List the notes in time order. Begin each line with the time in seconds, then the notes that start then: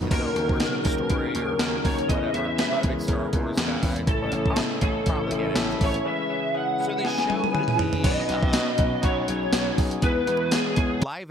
Already playing: B3 D#4 F#4 G#4 A#4 B4 C#5
0.00 closed hi-hat, floor tom
0.10 D#2 D#3 C#4 D#4 F#4 A#4, kick, closed hi-hat, crash
0.34 D#2 C#4 D#4 F#4 A#4, closed hi-hat
0.49 kick
0.59 C#4 D#4 F#4 G#4, snare, closed hi-hat
0.84 D#2 C#4 D#4 F#4 A#4, kick, closed hi-hat
1.09 D#2 C#4 D#4 F#4 A#4, kick, closed hi-hat
1.34 D#2 C#4 D#4 F#4 A#4, closed hi-hat
1.59 D#2 C#4 D#4 F#4 A#4, snare, closed hi-hat
1.83 D#2 C#4 D#4 F#4 A#4 C#5, kick, open hi-hat
1.98 closed hi-hat
2.09 E2 C#3 E3 G#3 C#4 E4 G#4 B4 D#5, kick, closed hi-hat
2.33 E2 C#4 E4 G#4 B4 E5, closed hi-hat
2.58 C#4 E4 G#4 B4, snare, closed hi-hat
2.83 E2 C#4 E4 G#4 A#4, kick, closed hi-hat
3.07 E2 C#4 E4 G#4 A#4, kick, closed hi-hat
3.33 E2 D#5 G#5, kick, closed hi-hat
3.57 E2 C#5 F#5, snare, closed hi-hat
3.82 E2 B4 E5, kick, open hi-hat
3.96 closed hi-hat
4.07 A1 A2 A3 C#4 E4 A4 C#5, kick, closed hi-hat
4.31 A1 C#4 E4 A4 C#5, closed hi-hat
4.46 kick
4.56 C#4 E4 A4 D#5, snare, closed hi-hat
4.81 A1 C#4 E4 A4 C#5, kick, closed hi-hat
5.05 A1 C#4 E4 A4 C#5, kick, closed hi-hat
5.30 A1 C#4 E4 A4 E5, closed hi-hat
5.54 A1 C#4 E4 A4 E5, snare, closed hi-hat
5.80 A1 C#4 E4 A4 E5, kick, open hi-hat
5.84 C#5
5.94 closed hi-hat
6.05 E3 G#3 C#4 E4 G#4 B4 E5
6.29 C#4 E4 G#4 B4
6.54 C#4 E4 G#4 B4 F#5
6.79 C#4 E4 G#4 B4
7.04 C#4 E4 G#4 B4 G#5, snare
7.18 snare
7.28 C#4 E4 G#4 B4, high tom
7.44 high tom
7.53 C#4 E4 G#4 B4, mid tom
7.68 mid tom
7.77 C#4 E4 G#4 B4, floor tom
7.93 floor tom
8.03 B1 B2 F#3 B3 C#4 D#4 F#4 B4 D#5, kick, closed hi-hat, crash
8.07 B3
8.28 B1 F#3 B3 C#4 D#4 F#4 B4, closed hi-hat
8.43 kick
8.53 B2 F#3 B3 C#4 D#4 F#4 B4, snare, closed hi-hat, tambourine
8.77 B1 B3 C#4 D#4 F#4 B4, kick, closed hi-hat
9.02 B1 B2 F#3 B3 C#4 D#4 F#4 B4 C#5, kick, closed hi-hat
9.07 B3
9.27 B1 B3 C#4 D#4 F#4 G#4, closed hi-hat
9.52 B1 B3 C#4 D#4 F#4 B4, snare, closed hi-hat, tambourine
9.77 B1 B3 C#4 D#4 F#4 G#4, kick, open hi-hat
9.91 closed hi-hat
10.02 E2 B2 E3 G#3 B3 E4 G#4 B4, kick, closed hi-hat
10.27 E2 B2 E3 G#3 B3 E4 G#4 B4, closed hi-hat
10.51 G#3 B3 E4 G#4 C#5, snare, closed hi-hat, tambourine
10.76 E2 G#3 B3 E4 G#4 C#5, kick, closed hi-hat